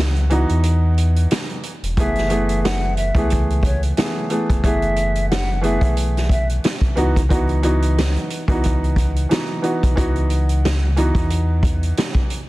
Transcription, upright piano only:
Already playing: E3 B3 D#4 F#4
0.30 E3 B3 D#4 F#4
1.97 E3 A3 B3 G#4
2.29 E3 A3 B3 G#4
3.15 E3 A3 B3 G#4
3.97 E3 A3 B3 G#4
4.29 E3 A3 B3 G#4
4.63 E3 A3 B3 G#4
5.61 E3 A3 B3 G#4
6.95 E3 B3 D#4 F#4
7.29 E3 B3 D#4 F#4
7.63 E3 B3 D#4 F#4
8.48 E3 B3 D#4 F#4
9.29 E3 B3 D#4 F#4
9.62 E3 B3 D#4 F#4
9.96 E3 B3 D#4 F#4
10.96 E3 B3 D#4 F#4

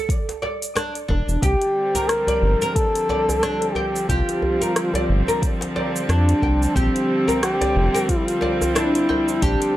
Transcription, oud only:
0.42 D5
0.76 D4
1.08 D4
1.43 G4
1.95 A#4
2.28 D5
2.62 A#4
3.10 D5
3.43 D4
3.76 G5
4.09 G4
4.61 A#4
4.95 D5
5.28 A#4
5.76 D5
6.09 D4
6.43 G5
6.76 G4
7.28 A#4
7.61 D5
7.94 A#4
8.42 D5
8.75 D4
9.09 G5
9.42 G4

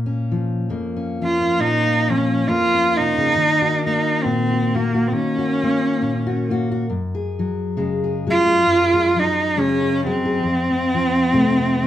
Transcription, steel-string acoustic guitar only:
Already playing: A#2
0.06 C#4
0.32 F3
0.69 F2 A#3
0.96 C#4
1.21 F3 C#4
1.41 C#4
1.59 A#2
1.87 C#4
2.09 F3
2.48 F2 A#3
2.74 C#4
2.99 C3
3.17 C#3
3.36 D#3
3.62 F#4
3.86 A#3
4.25 A#2
4.50 F#4
4.74 A#3 F#4
4.94 F#4
5.12 D#3
5.38 F#4
5.63 A#3
6.01 A#2 C#4
6.27 F#4
6.50 A#3 F#4
6.71 F#4
6.90 F#2
7.15 G#4
7.39 F#3
7.77 C#3 G#3
8.04 G#4
8.26 F#3 G#3
8.47 G#3
8.66 F#2
8.94 G#3
9.16 F#3
9.57 C#3 G#3
9.82 G#4
10.06 F#3 G#4
10.25 G#4
10.43 F2
10.70 C4
10.94 F3
11.33 C3 A3
11.59 C4
11.83 F3 A4

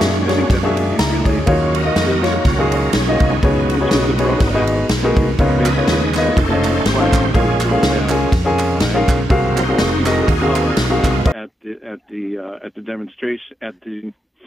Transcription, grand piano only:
Already playing: A#2 A#3 D4 F#4 G#4 E5
0.27 A#3 D4 F#4 G#4 C#5
0.63 A#3 D4 F#4 G#4 E5
0.99 E5 A#5
1.26 G#4 C#5
1.46 D#3 A#3 D#4 F4 F#4 C#5
1.85 A#3 D#4 F4 F#4 D#5
2.21 A#3 D#4 F4 F#4 C#5
2.58 A#3 D#4 F4 F#4 G#4
3.07 A#3 D#4 F4 F#4 D#5
3.43 C#3 B3 D#4 F#4 G#4 C#5
3.80 B3 D#4 F#4 G#4 C#5
4.18 B3 D#4 F#4 G#4 C#5
4.54 B3 D#4 F#4 G#4 D#5
5.03 B3 D#4 F#4 G#4 A#4
5.39 C#3 B3 D#4 F4 A#4 C#5
5.76 B3 D#4 F4 A#4 C#5
6.16 B3 D#4 F4 A#4 D#5
6.50 C#4 F4 A4 C5 D#5
6.99 C#4 F4 A4 C5 F5
7.34 A#2 C#4 F4 G#4 A#4 F5
7.71 C#4 F4 G#4 A#4 F5
8.09 C#4 F4 G#4 A#4 G#5
8.45 C#4 F4 G#4 A#4 G#5
8.94 C#4 F4 G#4 A#4 F5
9.29 C3 C4 F#4 G#4 A#4 F5
9.68 C4 F#4 G#4 A#4 F5
10.06 C4 F#4 G#4 A#4 D#5
10.41 C4 F#4 G#4 A#4 F5
10.90 C4 F#4 G#4 A#4 F5
11.25 C#3 C#4 F4 A#4 B4 D#5

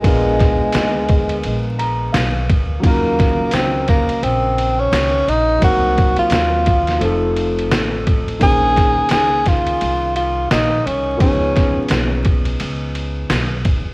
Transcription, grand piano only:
0.00 G#3 B3 D4
0.05 F4 A#4
1.79 A#5
2.12 F5
2.80 C#3 F#3 D#4
2.85 F4 A#4
5.59 F#3 A#3 C4
5.63 D#4 A#4
6.98 F3 A3 C4
7.03 D#4 A4
8.39 D#3 A#3 C#4 C5
8.45 G#4
11.17 F3 B3 C#4
11.22 D#4 G#4

